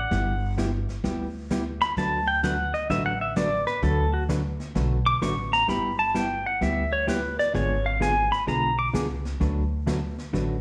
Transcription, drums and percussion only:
0.11 brush sweep medium
0.11 kick soft
0.11 snare soft
0.58 kick soft
0.58 snare medium
0.58 hi-hat pedal medium
0.89 snare soft
1.04 brush sweep medium
1.04 kick soft
1.04 snare soft
1.50 kick soft
1.50 snare medium
1.50 hi-hat pedal medium
1.81 snare soft
1.97 brush sweep soft
1.97 kick soft
1.97 snare soft
2.43 kick soft
2.43 snare medium
2.43 hi-hat pedal medium
2.74 snare soft
2.90 brush sweep medium
2.90 kick soft
2.90 snare soft
3.36 kick soft
3.36 snare medium
3.36 hi-hat pedal medium
3.67 snare soft
3.82 brush sweep medium
3.82 kick soft
3.82 snare soft
4.29 kick soft
4.29 snare medium
4.29 hi-hat pedal medium
4.60 snare soft
4.75 brush sweep medium
4.75 kick soft
4.75 snare medium
5.22 kick soft
5.22 snare medium
5.22 hi-hat pedal medium
5.53 snare soft
5.68 brush sweep medium
5.68 kick soft
5.68 snare soft
6.15 kick soft
6.15 snare medium
6.15 hi-hat pedal medium
6.61 brush sweep medium
6.61 kick soft
6.61 snare soft
7.08 kick soft
7.08 snare medium
7.08 hi-hat pedal medium
7.39 snare soft
7.55 brush sweep medium
7.55 kick soft
7.55 snare soft
8.01 kick soft
8.01 snare medium
8.01 hi-hat pedal medium
8.32 snare soft
8.48 brush sweep medium
8.48 kick soft
8.48 snare soft
8.94 kick soft
8.94 snare medium
8.94 hi-hat pedal medium
9.25 snare soft
9.41 brush sweep soft
9.41 kick soft
9.41 snare soft
9.87 kick soft
9.87 snare medium
9.87 hi-hat pedal medium
10.18 snare soft
10.34 brush sweep soft
10.34 kick soft
10.34 snare soft

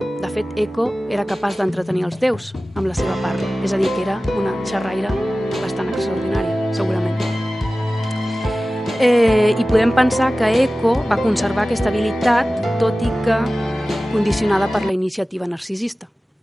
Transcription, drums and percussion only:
1.27 snare soft
1.48 snare soft
1.68 high tom medium
1.90 high tom medium
2.12 mid tom medium
2.33 mid tom medium
2.54 floor tom medium
2.76 floor tom medium
2.97 kick loud
2.97 crash loud
3.40 ride medium
3.83 snare loud
3.83 ride medium
4.24 kick medium
4.24 ride medium
4.67 ride medium
5.09 kick medium
5.09 ride medium
5.51 snare loud
5.51 ride medium
5.93 ride medium
6.35 kick loud
6.35 ride medium
6.77 ride medium
7.20 snare loud
7.20 ride medium
7.61 kick medium
7.61 ride medium
8.03 ride medium
8.45 kick medium
8.45 ride medium
8.86 snare loud
8.86 ride medium
9.28 kick medium
9.28 ride medium
9.69 kick loud
9.69 ride medium
10.11 ride medium
10.53 snare loud
10.53 ride medium
10.94 kick medium
10.94 ride medium
11.38 ride medium
11.79 kick medium
11.79 ride medium
12.21 snare loud
12.21 ride medium
12.63 ride medium
13.04 kick loud
13.04 ride medium
13.46 ride medium
13.89 snare loud
13.89 ride medium
14.30 kick medium
14.30 ride medium
14.73 ride medium

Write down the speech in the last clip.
De fet, Eco era capaç d'entretenir els déus amb la seva parla. És a dir, que era una xerraire bastant extraordinària, segurament. Eh, I podem pensar que Eco va conservar aquesta habilitat, tot i que condicionada per la iniciativa narcisista.